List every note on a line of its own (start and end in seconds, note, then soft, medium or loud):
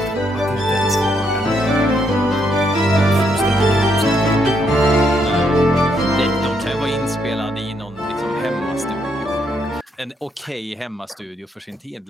0.00 0.16 A1 medium
0.00 0.16 A2 medium
0.00 0.15 A3 loud
0.00 0.15 A3 medium
0.00 0.16 A3 medium
0.00 0.16 A4 loud
0.00 0.15 A5 loud
0.00 0.16 B5 medium
0.14 1.41 G1 medium
0.14 1.42 G2 medium
0.14 1.41 G3 medium
0.14 1.42 G3 medium
0.14 0.38 B3 loud
0.14 1.42 D4 medium
0.14 0.23 B4 loud
0.14 1.42 B4 medium
0.14 0.38 B4 medium
0.14 0.81 G5 medium
0.14 0.36 B5 loud
0.36 0.59 D4 loud
0.36 0.59 D5 medium
0.36 0.44 D5 loud
0.36 0.44 D6 loud
0.57 1.01 A4 loud
0.57 1.01 A5 loud
0.57 1.02 A5 loud
0.57 1.01 A6 loud
0.80 1.44 D5 loud
1.01 1.24 G4 medium
1.01 1.24 G5 loud
1.01 1.24 G5 medium
1.01 1.23 G6 loud
1.23 1.31 F#4 medium
1.23 1.45 F#5 loud
1.23 1.46 F#5 loud
1.23 1.45 F#6 loud
1.45 2.08 A1 medium
1.45 2.08 A2 loud
1.45 2.06 A2 loud
1.45 2.12 F#3 loud
1.45 2.09 F#3 medium
1.45 2.09 C4 medium
1.45 1.53 E4 loud
1.45 2.09 A4 loud
1.45 2.11 C5 medium
1.45 1.52 E5 loud
1.45 1.67 E5 loud
1.45 1.67 E6 loud
1.67 1.88 D4 loud
1.67 1.89 D5 loud
1.67 1.88 D5 loud
1.67 1.88 D6 loud
1.88 2.10 C4 loud
1.88 1.96 C5 loud
1.88 2.10 C5 loud
1.88 2.10 C6 loud
2.09 2.73 G1 medium
2.09 2.73 G2 medium
2.09 2.75 G3 medium
2.09 2.74 G3 loud
2.09 2.31 B3 loud
2.09 2.76 D4 medium
2.09 2.75 D4 loud
2.09 2.17 B4 loud
2.09 2.31 B4 loud
2.09 2.76 B4 medium
2.09 2.73 D5 loud
2.09 2.31 B5 loud
2.31 2.39 C4 loud
2.31 2.53 C5 loud
2.31 2.39 C5 loud
2.31 2.53 C6 loud
2.51 2.74 D4 loud
2.51 2.59 D5 loud
2.51 2.74 D5 loud
2.51 2.74 D6 loud
2.74 3.28 G1 loud
2.74 3.28 G2 loud
2.74 3.38 G3 loud
2.74 3.38 A#3 medium
2.74 3.38 E4 medium
2.74 3.37 E4 loud
2.74 2.83 E4 loud
2.74 3.38 A#4 loud
2.74 4.00 E5 loud
2.74 2.95 E5 loud
2.74 2.96 E5 loud
2.74 2.96 E6 loud
2.95 3.05 D4 loud
2.95 3.17 D5 loud
2.95 3.18 D5 loud
2.95 3.17 D6 loud
3.16 3.26 E4 loud
3.16 3.22 E5 loud
3.16 3.39 E5 loud
3.16 3.39 E6 loud
3.38 3.92 G1 loud
3.38 3.93 G2 loud
3.38 4.02 G3 loud
3.38 4.02 A#3 loud
3.38 4.05 E4 loud
3.38 4.02 E4 loud
3.38 3.47 G4 loud
3.38 4.04 A#4 loud
3.38 3.60 G5 loud
3.38 3.44 G5 loud
3.38 3.61 G6 loud
3.59 3.67 A4 loud
3.59 3.66 A5 loud
3.59 3.82 A5 loud
3.59 3.82 A6 loud
3.81 4.02 G4 loud
3.81 4.03 G5 loud
3.81 3.88 G5 loud
3.81 4.03 G6 loud
4.02 4.56 A1 loud
4.02 4.57 A2 loud
4.02 4.65 A3 loud
4.02 4.66 A3 loud
4.02 4.67 C#4 loud
4.02 4.66 C#4 loud
4.02 4.11 E4 loud
4.02 4.67 A4 loud
4.02 4.44 C#5 loud
4.02 4.23 E5 loud
4.02 4.10 E5 loud
4.02 4.24 E6 loud
4.24 4.33 E4 loud
4.24 4.32 E5 loud
4.24 4.31 E5 loud
4.24 4.33 E6 loud
4.45 4.53 G4 loud
4.45 4.53 G5 loud
4.45 4.67 G5 loud
4.45 4.53 G6 loud
4.66 5.21 D2 loud
4.66 5.21 D3 loud
4.66 5.30 A3 loud
4.66 5.30 D4 loud
4.66 5.14 D4 medium
4.66 5.30 F4 loud
4.66 5.30 A4 loud
4.66 4.85 D5 loud
4.66 5.02 F5 loud
4.66 5.30 F5 loud
4.66 5.31 F6 loud
4.86 4.96 E5 loud
5.07 5.17 F5 loud
5.29 5.93 F1 loud
5.29 5.93 F2 loud
5.29 5.92 F3 loud
5.29 5.53 F3 loud
5.29 5.99 A3 loud
5.29 5.95 D4 loud
5.29 5.92 D4 medium
5.29 5.53 F4 loud
5.29 5.38 F4 loud
5.29 5.99 A4 loud
5.29 5.96 D5 loud
5.29 5.40 F5 loud
5.52 5.74 A3 loud
5.52 5.74 A4 loud
5.52 5.62 A5 loud
5.74 5.96 D4 loud
5.74 5.96 D5 loud
5.74 5.97 D5 loud
5.74 5.84 D6 loud
5.95 6.63 G1 medium
5.95 6.63 G2 loud
5.95 6.62 E3 medium
5.95 6.40 A#3 medium
5.95 6.40 C4 loud
5.95 6.39 E4 medium
5.95 6.62 E4 loud
5.95 6.63 A#4 loud
5.95 6.40 C5 loud
5.95 6.41 C5 medium
5.95 6.61 E5 loud
5.95 6.40 C6 loud
6.41 6.63 A#3 medium
6.41 6.47 A#4 loud
6.41 6.63 A#4 medium
6.41 6.64 A#5 loud
6.62 7.74 A1 medium
6.62 7.74 A2 medium
6.62 7.72 E3 medium
6.62 7.71 A3 medium
6.62 7.30 A3 medium
6.62 7.71 C#4 medium
6.62 7.75 C#4 medium
6.62 7.28 A4 medium
6.62 7.73 A4 medium
6.62 7.61 C#5 medium
6.62 7.31 A5 loud
6.66 7.30 A4 medium
7.96 8.59 D2 medium
7.96 8.59 D3 medium
7.96 8.64 F3 medium
7.96 8.07 A3 medium
7.96 8.58 D4 medium
7.96 8.58 F4 medium
7.96 8.65 F4 medium
7.96 8.19 A4 medium
7.96 8.17 A5 loud
7.96 9.81 A5 medium
7.96 8.59 A5 medium
8.18 8.40 A#3 medium
8.18 8.41 A#4 loud
8.18 8.40 A#5 medium
8.40 8.62 C4 medium
8.40 8.61 C5 loud
8.40 8.62 C6 medium
8.61 9.27 C#2 medium
8.61 9.27 C#3 medium
8.61 9.26 G3 medium
8.61 8.84 C#4 medium
8.61 9.28 E4 medium
8.61 9.27 E4 medium
8.61 9.26 G4 medium
8.61 8.71 C#5 medium
8.61 9.26 A5 medium
8.61 8.83 C#6 medium
8.83 9.05 A3 medium
8.83 9.04 A4 loud
8.83 9.05 A5 medium
9.03 9.26 C#4 medium
9.03 9.25 C#5 medium
9.03 9.27 C#6 medium
9.25 9.81 D2 medium
9.25 9.81 D3 medium
9.25 9.81 F3 medium
9.25 9.47 D4 medium
9.25 9.81 D4 medium
9.25 9.81 F4 medium
9.25 9.46 D5 loud
9.25 9.81 A5 medium
9.25 9.35 D6 medium
9.47 9.70 A3 medium
9.47 9.57 A4 medium
9.47 9.69 A5 medium
9.69 9.81 A#3 medium
9.69 9.81 A#4 medium
9.69 9.81 A#5 medium